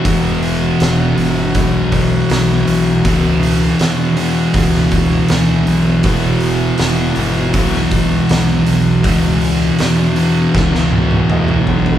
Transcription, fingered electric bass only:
0.05 E1
0.81 E1
1.17 G1
1.55 B1
2.30 B1
2.67 B1
3.05 C#2
3.79 E2
4.54 C#2
5.30 D2
5.67 B1
6.04 E1
6.80 E1
7.16 G1
7.54 B1
8.29 B1
8.67 B1
9.04 C#2
9.80 E2
10.55 C#2
11.29 D2
11.67 B1

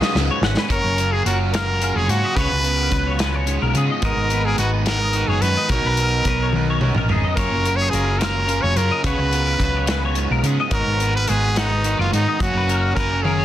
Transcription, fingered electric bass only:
0.15 C#2
0.41 G#1
0.70 F#1
0.84 F#1
1.25 F#1
1.95 F1
2.08 G#2
2.36 C#2
2.52 C#2
2.92 C#2
3.62 B1
3.75 C#3
4.03 G#1
4.16 G#1
4.58 G#1
5.28 F#1
5.41 F#2
5.69 B1
5.84 B1
6.25 B1
6.96 A#1
7.09 G#1
7.37 F#1
7.52 F#1
7.93 F#1
8.63 F1
8.76 F#2
9.04 C#2
9.18 C#2
9.59 C#2
10.30 B1
10.43 C#3
10.71 G#1
10.86 G#1
11.29 G#1
11.99 F#1
12.12 G#2
12.41 F#1
12.54 F#1
12.96 F#1

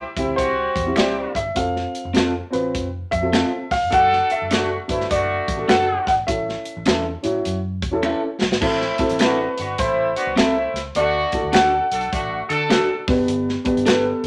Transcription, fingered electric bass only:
0.16 D2
0.38 C2
0.76 E2
0.96 C2
1.35 G1
1.56 F1
2.05 F1
2.54 A1
2.75 F1
3.12 F2
3.71 C2
3.83 F1
3.93 F#1
4.41 F#1
4.89 G1
5.11 F#1
5.48 A1
5.69 F#1
6.07 G#1
6.28 A1
6.77 A1
6.87 E2
7.25 A2
7.46 F#2
7.82 E2
8.42 B1
8.53 G#1
8.62 A1
9.11 A1
9.59 G1
9.79 A1
10.27 C2
10.38 C2
10.74 C#2
10.95 D2
11.44 D2
11.92 B1
12.13 A1
12.50 D3
13.08 G1
13.18 F#1
13.28 G1
13.76 G1

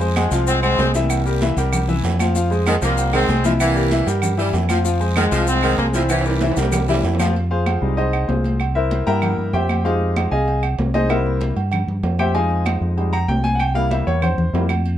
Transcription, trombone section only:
0.16 F3 G#3
0.47 G#3 C4
0.62 G#3 C4
0.95 G3 A#3
2.68 F3 G#3
2.84 G3 A#3
3.15 G#3 C4
3.46 F3 G#3
3.61 G3 A#3
5.17 F3 G#3
5.48 G#3 C4
5.78 F3 A#3
5.94 G3 C4

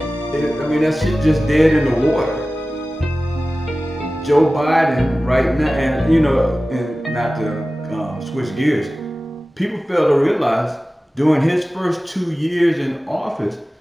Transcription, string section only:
Already playing: F5 A#5 D6
1.01 B4 G#5 D#6
3.00 F5 A5

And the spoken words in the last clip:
it, I mean, that shit just dead in the water. Joe Biden right now, and you know, and not to um, switch gears, people fail to realize during his first two years in office,